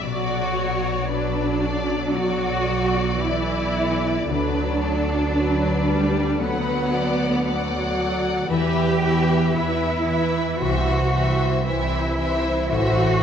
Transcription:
Already playing: F#4
0.02 B1 B2 F#3 F#4 D5
0.56 B3 C#5
1.10 F#3 D4 B4 D5
1.62 F#4 D5
2.15 F#3 F#4 D5
2.69 B3
3.22 E3 E4 D5
3.77 F#4
4.29 D2 D3 F#3 D4 B4
4.81 B3 A4
5.36 F#3 B4
5.87 G3 F#4
6.39 D3 F#3 B3 B4 F#5
6.92 B3 D5
7.45 F#3 B4 D5 F#5
7.97 F#4
8.50 E2 E3 G4 B4 E5
9.02 E3 E4 B4 E5
9.54 E2 E3 E4 B4 E5
10.07 E3 E4 B4 E5
10.60 C2 C3 E3 F#4 C5 E5
11.13 E3 C4 C5 E5
11.65 C2 E3 E4 C5 E5
12.18 E3 E4 C5 E5
12.70 A1 A2 E3 F#4 C5 E5

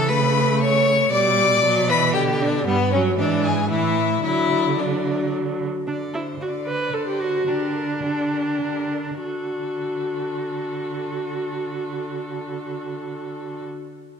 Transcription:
Already playing: C#3 E3 A4
0.08 A3 B4 B5
0.61 C#5 C#6
1.11 B2 G3 D5 D6
1.64 F#3
1.89 E3 B4 B5
2.13 D3 G4 G5
2.41 D4 D5
2.65 G2 G3 B3 B4
2.91 F#3 C#4 C#5
3.17 G#2 E3 D4 D5
3.43 G#4 G#5
3.70 A2 E3 E4 E5
4.24 D3 F#3 E4 E5
4.78 F#3 D4 D5
5.87 D3 D4 D5
6.14 E4 C5
6.40 D3 F#4 D5
6.67 B4 C5
6.93 D3 A4 C5 D5
7.08 G4
7.20 F#4 C5
7.47 D3 D4 G4 A#4
7.75 A#4
8.03 D3 G4 A4
8.32 G4 A#4
8.61 D3 G4 A#4
8.93 A#4
9.22 D3 F#4 A4

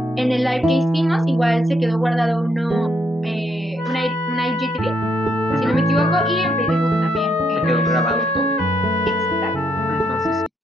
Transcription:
Already playing: B2 A3 D#4 F#4
0.63 E3 E4
2.70 G#3 B3
3.76 B4
4.78 A2 A4
5.02 A3
5.26 A4
5.50 C#4
5.73 E3 C#5
5.98 A3
6.21 A4
6.44 C#4
6.68 E3 E5
6.92 A3
7.15 A4 D#5
7.40 C#4
7.63 E3 C#5
7.87 A3
8.11 A4
8.35 C#4
8.58 F#2 B4
8.83 A3
9.07 A4
9.31 E4
9.54 C#3 A4
9.77 A3
10.00 A4
10.25 E4

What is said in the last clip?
En el live que hicimos, igual se quedó guardado uno, eh, una, una IGTV, si no me equivoco, y en Facebook también. se quedó grabado todo. Exacto. Entonces sí.